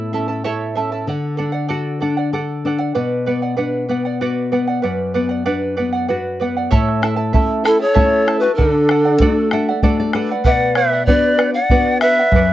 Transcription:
Already playing: A2 E4 A4 E5 A5
0.13 C#4 E4 A4 E5 A5
0.28 E4 A4 A5
0.44 E4 A4 C#5 E5 A5
0.75 C#4 E4 A4 E5 A5
0.92 E4 A4 A5
1.07 D3 A4 D5 F#5
1.37 D4 A4 D5 F#5
1.52 D5 F#5
1.68 F#4 A4 D5 F#5
2.00 D4 A4 D5 F#5
2.17 D5 F#5
2.33 A4 D5 F#5
2.65 D4 A4 D5 F#5
2.79 D5 F#5
2.95 B2 B4 D5 F#5
3.26 B3 B4 D5 F#5
3.42 D5 F#5
3.57 D4 B4 D5 F#5
3.89 B3 B4 D5 F#5
4.05 D5 F#5
4.21 F#4 B4 D5 F#5
4.52 B3 B4 D5 F#5
4.68 D5 F#5
4.82 F#2 B4 D5 F#5
5.14 B3 B4 D5 F#5
5.29 D5 F#5
5.46 D4 B4 D5 F#5
5.77 B3 B4 D5 F#5
5.93 D5 F#5
6.08 F#4 B4 D5 F#5
6.40 B3 B4 D5 F#5
6.57 D5 F#5
6.71 A2 E4 A4 C#5 E5 A5, bombo rim, bombo low
6.88 bombo rim
7.02 E4 A4 E5 A5, bombo rim
7.16 E4 A4 A5
7.33 A3 C#4 E4 A4 E5 A5, bombo low
7.64 E4 A4 E5 A5, bombo rim
7.79 E4 A4 C#5 A5
7.94 A3 C#4 E4 A4 C#5 E5 A5, bombo low
8.12 bombo rim
8.26 E4 A4 E5 A5, bombo rim
8.39 F#4 B4 A5, bombo rim
8.44 E4 A4
8.55 D3 D4 A4 D5 F#5, bombo rim, bombo low
8.75 bombo rim
8.89 A4 D5 F#5, bombo rim
9.05 D5 F#5
9.20 A3 D4 F#4 A4 D5 F#5, bombo low
9.51 A4 D5 E5 F#5, bombo rim
9.69 D5 F#5
9.83 A3 D4 F#4 A4 D5 F#5, bombo low
9.97 D5, bombo rim
10.13 A4 B4 D5 F#5, bombo rim
10.29 D5 F#5, bombo rim
10.45 B2 B4 D5 E5 F#5, bombo rim, bombo low
10.51 D5
10.60 bombo rim
10.75 B4 D5 E5 F#5, bombo rim
10.93 D5 F#5
11.06 B3 D4 F#4 B4 D5 F#5, bombo low
11.38 B4 D5 F#5, bombo rim
11.54 D5 F#5
11.70 B3 D4 F#4 B4 D5 F#5, bombo low
11.87 bombo rim
12.01 B4 D5 E5 F#5, bombo rim
12.18 D5 F#5, bombo rim
12.32 F#2 B4, bombo rim, bombo low
12.36 D5 F#5

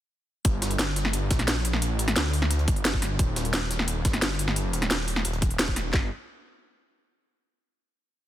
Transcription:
0.45 G1, kick, closed hi-hat
0.62 snare, closed hi-hat
0.71 closed hi-hat
0.79 snare, closed hi-hat
0.96 snare, closed hi-hat
1.05 snare
1.13 closed hi-hat
1.31 A#1, kick, snare, closed hi-hat
1.39 snare, closed hi-hat
1.48 snare, closed hi-hat
1.65 closed hi-hat
1.73 snare
1.82 closed hi-hat
1.91 A1
1.99 closed hi-hat
2.08 snare, closed hi-hat
2.16 D2, snare, closed hi-hat
2.33 closed hi-hat, open hi-hat
2.42 snare
2.51 closed hi-hat
2.59 closed hi-hat
2.68 G1, kick, closed hi-hat
2.76 closed hi-hat
2.85 snare, closed hi-hat
2.94 kick
3.02 snare, closed hi-hat
3.19 D#1, kick, closed hi-hat
3.36 snare, closed hi-hat
3.45 closed hi-hat
3.53 snare, closed hi-hat
3.71 snare, closed hi-hat
3.79 snare
3.88 closed hi-hat
4.05 G1, kick, snare, closed hi-hat
4.13 snare, closed hi-hat
4.22 snare, closed hi-hat
4.39 closed hi-hat
4.48 snare
4.56 closed hi-hat
4.73 closed hi-hat
4.82 snare, closed hi-hat
4.91 D#1, snare, closed hi-hat
5.08 closed hi-hat, open hi-hat
5.16 snare
5.25 D#1, closed hi-hat
5.33 closed hi-hat
5.42 kick, closed hi-hat
5.51 closed hi-hat
5.59 snare, closed hi-hat
5.68 kick
5.76 D#1, snare, closed hi-hat
5.93 G1, kick, snare, clap

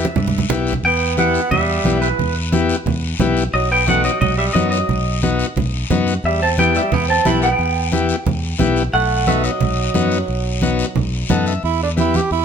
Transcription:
Already playing: E5
0.05 high conga
0.16 G2, low conga, long guiro
0.27 low conga
0.38 low conga
0.49 B1 B3 E4 G4, low conga, short guiro
0.67 short guiro
0.73 low conga
0.83 E2 B3 G5, high conga, long guiro
1.17 B3 E4 G4 F#5, high conga, short guiro
1.34 short guiro
1.51 E2 G3 E5, high conga, low conga, long guiro
1.84 B1 B3 E4 G4, high conga, short guiro
2.01 E3 B4, short guiro
2.18 E2, high conga, low conga, long guiro
2.52 B3 E4 G4, high conga, short guiro
2.69 short guiro
2.86 E2, high conga, low conga, long guiro
3.19 B1 B3 E4 G4, high conga, low conga, short guiro
3.37 short guiro
3.53 B1 F#3 D#5, high conga, long guiro
3.71 B3 G5
3.87 A3 B3 D#4 F#4 F#5, high conga, short guiro
4.04 F#3 D#5, short guiro
4.20 B1 F#3 D#5, high conga, low conga, long guiro
4.37 G3 E5
4.53 F#2 F#3 B3 D#4 F#4 D#5, high conga, short guiro
4.71 F#3 D#5, short guiro
4.89 B1, high conga, low conga, long guiro
5.22 B3 D#4 F#4, high conga, short guiro
5.39 short guiro
5.56 B1, high conga, low conga, long guiro
5.90 F#2 B3 D#4 F#4, high conga, low conga, short guiro
6.07 short guiro
6.24 E2 G3 E5, high conga, long guiro
6.42 C4 A5
6.58 B3 E4 G4 G5, high conga, short guiro
6.75 G3 E5, short guiro
6.92 E2 B3 G5, high conga, low conga, long guiro
7.08 C4 A5
7.25 B1 B3 E4 G4 B5, high conga, short guiro
7.42 B3 G5, short guiro
7.59 E2, high conga, long guiro
7.92 B3 E4 G4, high conga, short guiro
8.09 short guiro
8.26 E2, high conga, low conga, long guiro
8.59 B1 B3 E4 G4, high conga, low conga, short guiro
8.76 short guiro
8.93 B1 A3 F#5, high conga, long guiro
9.27 A3 B3 D#4 F#4 E5, high conga, short guiro
9.44 F#3 D#5, short guiro
9.60 B1, high conga, low conga, long guiro
9.94 F#2 B3 D#4 F#4, high conga, short guiro
10.11 short guiro
10.28 B1, high conga, long guiro
10.62 B3 D#4 F#4, high conga, short guiro
10.79 short guiro
10.96 B1, high conga, low conga, long guiro
11.29 F#2 B3 D#4 A4 F#5, high conga, low conga, short guiro
11.46 E5, short guiro
11.63 E2 E4, long guiro
11.83 D4
11.97 B3 E4 G4, high conga, short guiro
12.14 G4, high conga, short guiro
12.31 E2 E4, long guiro

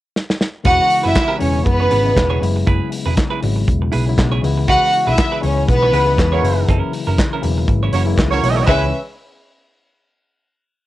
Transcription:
0.16 snare
0.30 snare
0.41 snare
0.64 E1 C#3 E3 G#3 B3 C#4 E4 F#4 G#4 B4 F#5, kick, closed hi-hat
0.90 muted clean electric guitar stroke, open hi-hat
1.03 F#1 C#4 E4 G#4 B4 E5
1.14 muted clean electric guitar stroke, kick, snare, clap, closed hi-hat
1.28 C#4 G#4 B4
1.39 E1 C#3 E3 G#3 B3 C#4 E4 C#5, muted clean electric guitar stroke, open hi-hat
1.54 muted clean electric guitar stroke
1.65 F#1 B3 B4, muted clean electric guitar stroke, kick, closed hi-hat
1.80 C#4 G#4 C#5
1.91 G#1 C#4 G#4 B4, open hi-hat
2.04 C#3 E3 G#3 B3 E4, muted clean electric guitar stroke
2.16 E1, muted clean electric guitar stroke, kick, snare, clap, closed hi-hat
2.30 C#4 G#4 C#5
2.40 F#1 C#3 F#3 G#3 B3 E4, muted clean electric guitar stroke, open hi-hat
2.56 muted clean electric guitar stroke
2.67 F#1 E4 G#4 B4, kick, closed hi-hat
2.92 muted clean electric guitar stroke, open hi-hat
3.06 E1 E4 G#4 B4
3.17 muted clean electric guitar stroke, kick, snare, clap, closed hi-hat
3.30 E4 G#4 B4
3.42 G#1 C#3 F#3 G#3 B3 E4, muted clean electric guitar stroke, open hi-hat
3.56 muted clean electric guitar stroke
3.68 E1, kick, closed hi-hat
3.82 muted clean electric guitar stroke
3.92 B1 E4 G#4 B4, open hi-hat
4.07 C#3 F#3 G#3 B3 E4, muted clean electric guitar stroke
4.18 B1, muted clean electric guitar stroke, kick, snare, clap, closed hi-hat
4.32 E4 G#4 C#5
4.43 C#2 C#3 E3 G#3 B3 E4, muted clean electric guitar stroke, open hi-hat
4.58 muted clean electric guitar stroke
4.68 E4 F#4 G#4 B4 F#5, kick, closed hi-hat
4.93 muted clean electric guitar stroke, open hi-hat
5.07 B1 E4 G#4 B4 E5
5.18 kick, snare, clap, closed hi-hat
5.32 E4 G#4 B4
5.42 C#2 C#3 E3 G#3 B3 C#4 E4 C#5, muted clean electric guitar stroke, open hi-hat
5.57 muted clean electric guitar stroke
5.67 B1 B3 B4, muted clean electric guitar stroke, kick, closed hi-hat
5.83 E4 G#4 C#5
5.93 C#2 G#3 E4 G#4 B4, open hi-hat
6.05 C#3 E3 G#3 B3 E4, muted clean electric guitar stroke
6.18 E2, muted clean electric guitar stroke, kick, snare, clap, closed hi-hat
6.32 A#3 E4 F#4 G#4 C#5
6.42 F#1 C#3 E3 F#3 A#3 E4, muted clean electric guitar stroke, open hi-hat
6.57 muted clean electric guitar stroke
6.68 F#1 C#4 E4 A#4, kick, closed hi-hat
6.93 muted clean electric guitar stroke, open hi-hat
7.07 F#1 C#4 E4 A#4
7.18 muted clean electric guitar stroke, kick, snare, clap, closed hi-hat
7.33 C#4 E4 A#4
7.41 E1 C#3 E3 F#3 A#3 E4, muted clean electric guitar stroke, open hi-hat
7.58 muted clean electric guitar stroke
7.68 G#1, muted clean electric guitar stroke, kick, closed hi-hat
7.83 C#4 E4 C#5
7.93 F#1 A#3 C#4 E4 F#4 A#4 C#5, open hi-hat
8.05 C#3 E3 F#3 G#3 E4, muted clean electric guitar stroke
8.13 A#3
8.17 C#2 E3 C#4, muted clean electric guitar stroke, kick, snare, clap, closed hi-hat
8.31 A#3 C#4 E4 F#4 C#5
8.42 B1 G#3 E4, open hi-hat
8.57 muted clean electric guitar stroke
8.66 C#2 C#3 E3 G#3 B3 C#4 E4 B4 E5, kick, floor tom, crash

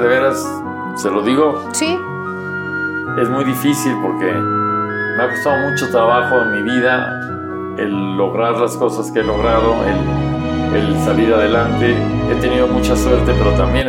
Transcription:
Already playing: F#2 C#3 C#4 C#5
0.02 D#4 D#5 D#6
0.24 C#4
0.43 A#3 C#4 C#5 C#6
0.63 F#2 B3 B4 B5
0.85 F#3
1.03 C#4 D4 C#5 C#6
1.24 D4 F4 D5 D6
1.45 D4
1.65 A#3 B3 A#4 A#5
1.85 F#2 F#4 A#4 C#6
2.06 C#3
2.25 C#4 D#6
2.45 D#4 F6
2.66 C#4
2.86 A#3
3.05 B2 B3 G#4 D#6
3.26 G#3
3.46 D#4 C#6
3.66 F4 B5
3.87 D#4
4.08 B3
4.29 G#2 G#4 B4 E6
4.50 G#3
4.69 E4
4.89 F#4 G#6
5.08 E4
5.28 B3 A#6
5.48 F#2 F#4 A#4 G#6
5.68 C#3
5.88 C#4
6.08 D#4 F#6
6.28 C#4
6.48 A#3
6.67 B2 B3 D#5 G#6
6.88 B3
7.08 D#4 F#4 F#6
7.28 F#2 F#4 E5 E6
7.49 A#3 C#6
7.71 E4 F#4
7.91 B2 B3 D#5 B5
8.13 F#3
8.34 D#4
8.55 D#4 E4
8.75 B3 D#4
8.97 B3 C#4
9.18 B1 B2 F#3 B3 D#4 B4 D#5 B5
9.29 F#3
9.40 B3
9.50 D#4
9.59 F#4 A#5
9.69 B4
9.78 C#2 C#3 D#5 G#5
9.89 F#5
9.99 D#5
10.08 B4
10.17 F#4 F#5
10.28 D#4
10.37 D#2 D#3 B3 B4 D#5 F#5
10.48 B3
10.58 D#4
10.68 F#4
10.77 B4 E5
10.95 B3 B4 D#5 F#5
11.07 B5
11.16 F#5
11.25 A#4 D#5
11.34 B4 D#5
11.45 F#4
11.53 G#1 G#2 B3 D#4 G#4 C#5 D#5 F#5
11.64 D#3
11.74 B3
11.83 D#4
11.92 G#4 E5
12.02 B4
12.11 A#1 A#2 B3 G#4 B4 D#5
12.21 G#5
12.30 D#5
12.39 B4
12.49 G#4 C#5
12.59 D#4
12.67 B1 B2 G#3 G#4 B4 D#5
12.78 G#3
12.88 B3
12.97 D#4
13.06 G#4 C#5
13.17 B4
13.25 G#3 G#4 B4 D#5
13.35 G#5
13.45 D#5
13.55 B4
13.64 B4
13.74 D#4

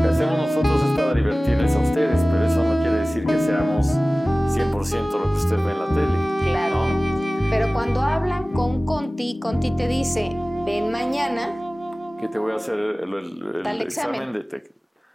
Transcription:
Already playing: D#2 E3 B3 C#4 D#4 E4 F4 F#4 G#4 B4 D#5
0.15 C#3
0.32 D#4
0.60 C#2 E3 B3 C#4 D#4 G#4
0.64 G#4
0.81 C#3
0.96 D#4, muted fingered electric bass stroke
1.14 C#2
1.31 C#4
1.47 C2
1.59 C#2 E3 B3 C#4 D#4
1.63 B3 G#4
1.96 E4
2.10 E2 B3 C#4 E4 D#5
2.14 A#4
2.61 D#2
3.24 C#2 D#3 B3 C#4 D#4 B5
3.28 E3 D#4 G#4
3.59 G#5, muted fingered electric bass stroke
3.77 C#2 F#5
3.88 D#4
3.92 C#3 E4 E5
4.23 F1 F3 G#3 C4 D#4 G4
4.27 G5
4.59 G4
4.92 G#4
5.24 G1
5.42 F2
5.57 G4
5.88 D#2 F3 G#3 C4 D#4 G4
6.08 F2
6.23 muted fingered electric bass stroke
6.41 F1
6.74 E1
6.87 F1 F3 G#3 C4 D#4
6.91 G4
7.40 G#1
7.88 G1
8.51 F1 F3 G#3 C4 D#4
8.55 G4
9.45 F3
9.49 G#3 C4
9.53 F1 D#4 F4
9.61 G4

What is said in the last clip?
que hacemos nosotros es para divertirles a ustedes, pero eso no quiere decir que seamos 100% lo que usted ve en la tele. Claro. ¿no? Pero cuando hablan con Conti, Conti te dice, ven mañana. Que te voy a hacer el, examen. de